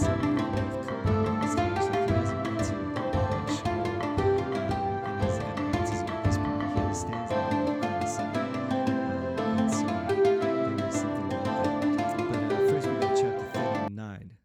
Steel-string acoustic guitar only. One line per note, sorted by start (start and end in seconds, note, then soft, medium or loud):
0.01 0.37 C3 medium
0.01 0.54 E3 medium
0.01 0.36 G3 medium
0.01 0.36 C4 medium
0.01 0.38 E4 medium
0.01 0.38 C5 medium
0.37 0.53 G3 soft
0.37 0.52 C4 medium
0.37 0.52 E4 medium
0.37 0.51 C5 medium
0.53 0.89 C3 soft
0.53 1.05 E3 soft
0.53 0.89 G3 medium
0.53 0.89 C4 soft
0.53 0.89 E4 medium
0.53 0.88 C5 medium
0.89 1.06 G3 soft
0.89 1.06 C4 soft
0.89 1.05 E4 soft
0.89 1.05 C5 soft
1.06 1.41 D3 medium
1.06 1.41 F3 medium
1.06 1.39 A3 medium
1.06 1.40 D4 medium
1.06 1.42 E4 medium
1.06 1.42 A4 medium
1.41 1.57 A3 medium
1.41 1.57 D4 medium
1.41 1.56 E4 medium
1.41 1.56 A4 medium
1.57 1.94 D3 soft
1.57 1.93 F3 medium
1.57 1.93 A3 medium
1.57 1.93 D4 medium
1.57 1.93 E4 medium
1.57 1.92 A4 medium
1.93 2.10 A3 soft
1.93 2.10 D4 soft
1.93 2.10 E4 soft
1.93 2.09 A4 soft
2.09 2.44 C3 medium
2.09 2.61 E3 medium
2.09 2.43 G3 medium
2.09 2.44 C4 medium
2.09 2.45 E4 medium
2.09 2.45 C5 medium
2.44 2.60 G3 medium
2.44 2.60 C4 medium
2.44 2.59 E4 medium
2.44 2.59 C5 medium
2.60 2.97 C3 soft
2.60 3.13 E3 medium
2.60 2.97 G3 soft
2.60 2.97 C4 medium
2.60 2.96 E4 medium
2.60 2.95 C5 soft
2.96 3.13 G3 soft
2.96 3.13 C4 soft
2.96 3.13 E4 soft
2.96 3.13 C5 soft
3.13 3.49 D3 medium
3.13 3.49 F3 medium
3.13 3.47 A3 medium
3.13 3.48 D4 medium
3.13 3.49 E4 medium
3.13 3.49 A4 medium
3.48 3.64 A3 soft
3.48 3.64 D4 medium
3.48 3.63 E4 medium
3.48 3.63 A4 medium
3.64 4.01 D3 soft
3.64 4.01 F3 soft
3.64 4.01 A3 soft
3.64 4.00 D4 soft
3.64 4.01 E4 medium
3.64 3.99 A4 medium
4.00 4.17 A3 soft
4.00 4.18 D4 soft
4.00 4.17 E4 soft
4.00 4.17 A4 medium
4.17 4.53 C3 medium
4.17 4.53 E3 medium
4.17 4.50 G3 medium
4.17 4.51 C4 medium
4.17 4.52 G4 medium
4.17 4.52 C5 medium
4.52 4.68 G3 medium
4.52 4.67 C4 medium
4.52 4.67 G4 medium
4.52 4.67 C5 medium
4.68 5.05 C3 soft
4.68 5.05 E3 soft
4.68 5.04 G3 medium
4.68 5.04 C4 medium
4.68 5.03 G4 medium
4.68 5.02 C5 medium
5.03 5.19 G3 soft
5.03 5.19 C4 soft
5.03 5.20 G4 soft
5.03 5.20 C5 soft
5.19 5.60 D3 medium
5.19 5.60 F3 medium
5.19 5.54 A3 medium
5.19 5.55 D4 medium
5.19 5.55 E4 medium
5.19 5.56 A4 medium
5.55 5.72 A3 medium
5.55 5.72 D4 soft
5.55 5.72 E4 medium
5.55 5.72 A4 medium
5.73 6.11 D3 soft
5.73 6.11 F3 soft
5.73 6.09 A3 medium
5.73 6.08 D4 medium
5.73 6.07 E4 medium
5.73 6.07 A4 medium
6.07 6.23 A3 soft
6.07 6.24 D4 soft
6.07 6.25 E4 soft
6.07 6.24 A4 medium
6.23 6.60 D3 medium
6.23 6.59 A3 medium
6.23 6.60 C4 medium
6.23 6.60 F4 medium
6.23 6.61 A4 medium
6.60 6.76 A3 medium
6.60 6.75 C4 soft
6.60 6.75 F4 medium
6.60 6.74 A4 medium
6.76 7.13 D3 medium
6.76 7.13 A3 medium
6.76 7.13 C4 medium
6.76 7.12 F4 medium
6.76 7.11 A4 medium
7.12 7.30 C4 soft
7.12 7.30 F4 medium
7.12 7.29 A4 medium
7.29 7.65 D3 medium
7.29 7.65 F3 medium
7.29 7.64 A3 medium
7.29 7.65 D4 medium
7.29 7.66 E4 medium
7.29 7.66 A4 medium
7.65 7.82 A3 soft
7.65 7.81 D4 medium
7.65 7.82 E4 medium
7.65 7.80 A4 medium
7.81 8.18 D3 medium
7.81 8.18 F3 medium
7.81 8.18 A3 soft
7.81 8.18 D4 medium
7.81 8.16 A4 medium
8.17 8.33 A3 soft
8.17 8.34 D4 soft
8.17 8.33 E4 medium
8.17 8.34 A4 medium
8.34 8.69 C3 medium
8.34 8.86 E3 medium
8.34 8.67 G3 medium
8.34 8.68 C4 medium
8.34 8.70 E4 medium
8.34 8.70 C5 medium
8.68 8.85 G3 soft
8.68 8.85 C4 soft
8.68 8.84 E4 medium
8.68 8.84 C5 medium
8.85 9.22 C3 soft
8.85 9.37 E3 medium
8.85 9.21 G3 medium
8.85 9.21 C4 medium
8.85 9.21 E4 medium
8.85 9.19 C5 medium
9.21 9.37 G3 soft
9.21 9.37 C4 soft
9.21 9.37 E4 soft
9.21 9.37 C5 medium
9.37 9.73 D3 medium
9.37 9.73 F3 medium
9.37 9.70 A3 medium
9.37 9.71 D4 medium
9.37 9.73 E4 medium
9.37 9.72 A4 medium
9.71 9.88 A3 medium
9.71 9.88 D4 medium
9.71 9.87 E4 medium
9.71 9.87 A4 medium
9.89 10.26 D3 soft
9.89 10.25 F3 medium
9.89 10.25 A3 medium
9.89 10.24 D4 medium
9.89 10.24 E4 medium
9.89 10.23 A4 medium
10.24 10.40 A3 soft
10.24 10.41 D4 soft
10.24 10.41 E4 soft
10.24 10.41 A4 medium
10.40 10.77 C3 medium
10.40 10.94 E3 medium
10.40 10.75 G3 medium
10.40 10.76 C4 medium
10.40 10.77 E4 medium
10.40 10.78 C5 medium
10.76 10.93 G3 medium
10.76 10.93 C4 medium
10.76 10.92 E4 medium
10.76 10.92 C5 medium
10.93 11.30 C3 soft
10.93 11.45 E3 medium
10.93 11.30 G3 medium
10.93 11.29 C4 medium
10.93 11.29 E4 medium
10.93 11.28 C5 medium
11.29 11.46 G3 soft
11.29 11.46 C4 soft
11.29 11.46 E4 soft
11.29 11.46 C5 soft
11.45 11.81 D3 medium
11.45 11.81 F3 medium
11.45 11.80 A3 medium
11.45 11.81 D4 medium
11.45 11.82 E4 medium
11.45 11.82 A4 medium
11.81 11.97 A3 medium
11.81 11.96 D4 medium
11.81 11.96 E4 medium
11.81 11.96 A4 medium
11.97 12.34 D3 medium
11.97 12.34 F3 medium
11.97 12.33 A3 medium
11.97 12.32 D4 medium
11.97 12.33 E4 medium
11.97 12.31 A4 medium
12.32 12.49 A3 soft
12.32 12.49 D4 soft
12.32 12.49 E4 soft
12.32 12.49 A4 medium
12.49 12.85 C3 medium
12.49 12.85 E3 medium
12.49 12.84 G3 medium
12.49 12.84 C4 medium
12.49 12.85 E4 medium
12.49 12.85 C5 medium
12.85 13.00 G3 medium
12.85 13.00 C4 medium
12.85 13.00 E4 medium
12.85 13.00 C5 medium
13.01 13.38 C3 soft
13.01 13.38 E3 medium
13.01 13.37 G3 medium
13.01 13.37 C4 medium
13.01 13.37 E4 medium
13.01 13.36 C5 medium
13.37 13.55 G3 soft
13.37 13.55 C4 soft
13.37 13.54 E4 soft
13.37 13.54 C5 soft
13.55 13.88 D3 medium
13.55 13.88 F3 medium
13.55 13.88 A3 medium
13.55 13.88 D4 medium
13.55 13.88 E4 medium
13.55 13.88 A4 medium